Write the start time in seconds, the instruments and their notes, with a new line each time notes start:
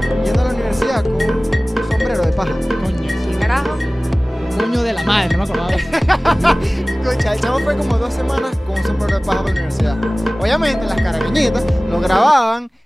Already playing: detuned saw bass E1, string section A3 E4 G4 A4 C5
0.02 claves, shaker
0.11 kalimba C5
0.26 shaker
0.34 kick
0.50 shaker
0.73 shaker
0.82 cross-stick
0.96 kick, shaker
1.05 detuned saw bass E1, kalimba A4
1.20 kalimba A4, claves, shaker
1.29 cross-stick
1.44 shaker
1.53 detuned saw bass C2, kick, claves
1.67 detuned saw bass A1, shaker
1.77 cross-stick
1.91 kick, claves, shaker
2.00 detuned saw bass E1, synth keys E4, kalimba C5, claves
2.14 detuned saw bass A1, kalimba C5, shaker
2.23 detuned saw bass E1, string section E3 E4 G4 B4 D5, kick
2.47 cross-stick
2.62 shaker
2.70 cross-stick
2.85 kick, shaker
2.94 detuned saw bass B1
3.09 claves, shaker
3.33 shaker
3.42 kick, claves
3.57 shaker
3.65 detuned saw bass B1, cross-stick
3.80 claves, shaker
4.04 shaker
4.12 string section E5, kick
4.51 shaker
4.60 cross-stick
4.74 kick, shaker
4.83 detuned saw bass B1
4.98 claves, shaker
5.07 cross-stick
5.22 shaker
5.30 detuned saw bass G1, kick, claves
5.45 detuned saw bass E1, shaker
5.54 cross-stick
5.69 kick, claves, shaker
5.78 detuned saw bass E1, claves
5.93 shaker
6.01 detuned saw bass F1, string section F3 D4 A4 C5, kick
6.25 cross-stick
6.40 shaker
6.49 cross-stick
6.63 kick, shaker
6.72 detuned saw bass C2
6.87 claves, shaker
7.11 shaker
7.20 kick, claves
7.34 shaker
7.43 detuned saw bass C2, cross-stick
7.58 claves, shaker
7.82 shaker
7.90 kick
8.29 shaker
8.38 cross-stick
8.53 kick, shaker
8.61 detuned saw bass C2
8.76 claves, shaker
8.85 cross-stick
9.00 shaker
9.09 detuned saw bass F1, kick, claves
9.24 shaker
9.32 cross-stick
9.47 kick, claves, shaker
9.56 detuned saw bass C2, claves
9.71 shaker
9.79 detuned saw bass A1, string section A3 E4 G4 A4 C5, synth keys A3, kick
10.03 cross-stick
10.18 shaker
10.26 cross-stick
10.41 kick, shaker
10.51 detuned saw bass E1
10.65 claves, shaker
10.74 kalimba E5
10.89 shaker
10.98 kick, claves
11.12 shaker
11.21 detuned saw bass E1, synth keys G3, cross-stick
11.36 claves, shaker
11.45 kalimba C5
11.59 shaker
11.68 kick
12.07 shaker
12.15 cross-stick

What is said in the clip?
yendo a la universidad con un sombrero de paja. Coño. ¿Qué madre, carajo? sí. Coño de la madre, no me acordaba de eso. Escucha, el chamo fue como dos semanas con un sombrero de paja para la universidad. Obviamente las caraqueñitas lo grababan.